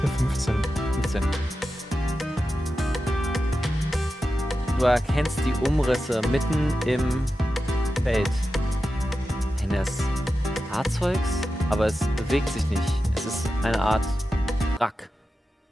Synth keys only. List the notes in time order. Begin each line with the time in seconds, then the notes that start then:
0.06 G3 C4 E4 G4
0.47 G3 C4 E4 G4
0.76 G3 C4 E4 G4
1.21 G3 C4 E4 G4
1.91 A#3 C#4 F4 G4
2.37 A#3 C#4 F4 G4
2.78 A#3 C#4 F4 G4
3.06 A#3 C#4 F4 G4
3.52 A#3 C#4 F4 G4
4.22 A#3 C4 D#4 G4
4.67 A#3 C4 D#4 G4
5.09 A#3 C4 D#4 G4
5.37 A#3 C4 D#4 G4
5.83 A#3 C4 D#4 G4
6.24 A3 C4 E4 G4
6.53 A3 C4 E4 G4
6.98 A3 C4 E4 G4
7.39 A3 C4 E4 G4
7.68 A3 C4 E4 G4
8.13 A3 C4 E4 G4
8.54 A3 C4 E4 G4
8.83 G3 C4 E4 G4
9.29 G3 C4 E4 G4
9.70 G3 C4 E4 G4
9.99 G3 C4 E4 G4
10.44 G3 C4 E4 G4
11.14 A#3 C#4 F4 G4
11.60 A#3 C#4 F4 G4
12.01 A#3 C#4 F4 G4
12.30 A#3 C#4 F4 G4
12.75 A#3 C#4 F4 G4
13.16 A#3 C#4 F4 G4
13.45 A#3 C4 D#4 G4
13.91 A#3 C4 D#4 G4
14.32 A#3 C4 D#4 G4
14.60 A#3 C4 D#4 G4